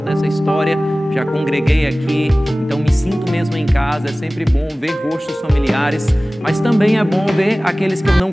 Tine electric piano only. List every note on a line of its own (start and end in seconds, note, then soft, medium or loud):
0.07 1.24 D#3 medium
0.07 1.24 G3 soft
0.07 1.24 D4 medium
0.07 0.46 G4 medium
0.48 1.24 G4 medium
1.22 1.27 A4 medium
1.28 2.10 A#4 medium
1.69 2.44 C3 medium
1.69 2.44 A#3 medium
1.69 2.45 D#4 medium
2.07 2.30 G4 medium
2.31 2.46 G4 medium
2.48 3.24 B2 medium
2.48 3.24 A3 soft
2.48 3.25 D#4 medium
2.48 2.89 A4 medium
2.88 3.09 F4 medium
3.12 3.28 F#4 medium
3.28 4.44 A#2 medium
3.28 4.44 G#3 soft
3.28 4.44 D4 medium
3.28 4.44 F4 medium
4.89 5.25 C5 loud
5.28 5.49 A#4 medium
5.51 6.44 G#4 medium
5.68 6.23 A#2 medium
5.68 6.24 G#3 medium
5.68 6.24 D4 medium
6.41 6.47 F#4 medium
6.47 8.04 D#3 medium
6.47 8.04 G3 soft
6.47 8.04 D4 medium
6.47 7.25 G4 medium
7.27 7.86 G4 medium
8.05 8.20 C3 medium
8.05 8.20 A#3 medium
8.05 8.20 D4 medium
8.09 8.20 D#4 medium
8.09 8.20 C5 medium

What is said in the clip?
dessa história. Já congreguei aqui, então me sinto mesmo em casa. É sempre bom ver rostos familiares, mas também é bom ver aqueles que eu não